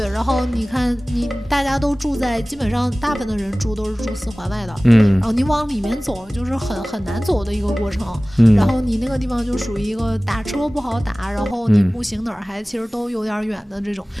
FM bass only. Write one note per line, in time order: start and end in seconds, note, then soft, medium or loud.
0.00 0.49 C2 loud
0.53 0.60 C2 medium
0.76 1.05 G1 medium
1.07 1.64 G1 medium
1.68 1.75 G1 medium
1.77 2.34 G1 loud
2.38 2.45 G1 medium
2.61 2.90 G2 medium
2.92 3.49 D1 medium
3.53 3.60 G2 medium
3.61 4.18 A#1 medium
4.22 4.29 A#1 medium
4.45 4.74 A#2 medium
4.77 5.21 F1 medium
5.37 5.45 F2 medium
5.46 6.03 F1 loud
6.07 6.14 F1 medium
6.30 6.59 F2 medium
7.08 7.28 F2 loud
7.31 7.87 C2 loud
7.91 7.98 C2 medium
8.14 8.44 G1 medium
8.46 9.03 G1 medium
9.07 9.14 G1 medium
9.15 9.72 G1 loud
9.76 9.83 G1 medium
9.99 10.28 G2 medium
10.31 10.87 D1 medium
10.91 10.98 G2 medium
11.00 11.51 A#1 loud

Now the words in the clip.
然后你看，你大家都住在，基本上大部分的人住都是住四环外的。嗯。然后你往里面走，就是很很难走的一个过程。嗯。然后你那个地方就属于一个打车不好打，然后你步行哪儿还其实都有点远的这种。